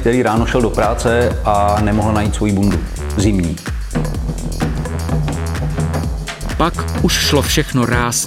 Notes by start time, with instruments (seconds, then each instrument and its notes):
0.03 closed hi-hat, tambourine
0.13 closed hi-hat, open hi-hat
0.27 cross-stick, closed hi-hat, tambourine
0.36 fm bass E1, kick, closed hi-hat, ride, tambourine
0.51 tambourine
0.60 closed hi-hat, open hi-hat
0.74 closed hi-hat, tambourine
0.84 fm bass D2, kick, snare, clap, closed hi-hat, ride, tambourine
0.98 closed hi-hat, tambourine
1.07 fm bass E2, cross-stick, closed hi-hat, open hi-hat
1.21 snare, closed hi-hat, tambourine
1.31 kick, cross-stick, closed hi-hat, open hi-hat, ride, tambourine
1.45 tambourine
1.55 fm bass E2, closed hi-hat, open hi-hat
1.68 closed hi-hat, tambourine
1.78 kick, snare, clap, closed hi-hat, ride
1.92 fm bass E2, snare, closed hi-hat, tambourine
2.02 closed hi-hat, open hi-hat
2.16 cross-stick, snare, closed hi-hat, tambourine
2.25 kick, closed hi-hat, ride, tambourine
2.39 tambourine
2.49 closed hi-hat, open hi-hat
2.63 fm bass E1, closed hi-hat, tambourine
2.73 kick, snare, clap, closed hi-hat, ride
2.86 closed hi-hat, tambourine
2.96 fm bass D2, closed hi-hat, open hi-hat
3.10 closed hi-hat, tambourine
3.20 kick, cross-stick, closed hi-hat, ride, tambourine
3.34 closed hi-hat, tambourine
3.43 snare, closed hi-hat, open hi-hat
3.57 snare, closed hi-hat, tambourine
3.67 kick, snare, clap, closed hi-hat, ride, tambourine
3.81 closed hi-hat, tambourine
3.91 fm bass E1, closed hi-hat, open hi-hat
4.05 cross-stick, closed hi-hat, tambourine
4.14 fm bass E1, kick, closed hi-hat, ride
4.29 tambourine
4.38 closed hi-hat, open hi-hat
4.52 closed hi-hat, tambourine
4.62 fm bass D2, kick, snare, clap, closed hi-hat, ride
4.75 closed hi-hat, tambourine
4.85 fm bass E2, cross-stick, closed hi-hat, open hi-hat
4.99 snare, closed hi-hat, tambourine
5.09 kick, cross-stick, closed hi-hat, open hi-hat, ride, tambourine
5.23 tambourine
5.32 fm bass E2, closed hi-hat, open hi-hat
5.46 closed hi-hat, tambourine
5.56 kick, snare, clap, closed hi-hat, ride, tambourine
5.70 fm bass E2, snare, closed hi-hat, tambourine
5.80 closed hi-hat, open hi-hat
5.94 cross-stick, closed hi-hat, tambourine
6.03 kick, closed hi-hat, ride, tambourine
6.18 tambourine
6.27 closed hi-hat, open hi-hat
6.41 fm bass E1, closed hi-hat, tambourine
6.51 kick, snare, clap, closed hi-hat, ride, tambourine
6.64 closed hi-hat, tambourine
6.74 fm bass E2, closed hi-hat, open hi-hat
6.88 closed hi-hat, tambourine
6.98 kick, cross-stick, closed hi-hat, ride, tambourine
7.12 tambourine
7.21 fm bass E2, snare, closed hi-hat, open hi-hat
7.35 snare, closed hi-hat, tambourine
7.45 kick, snare, clap, closed hi-hat, ride
7.59 closed hi-hat, tambourine
7.69 closed hi-hat, open hi-hat
7.83 cross-stick, closed hi-hat, tambourine
7.92 fm bass E1, kick, closed hi-hat, ride, tambourine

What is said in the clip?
který ráno šel do práce a nemohl najít svoji bundu. Zimní. Pak už šlo všechno ráz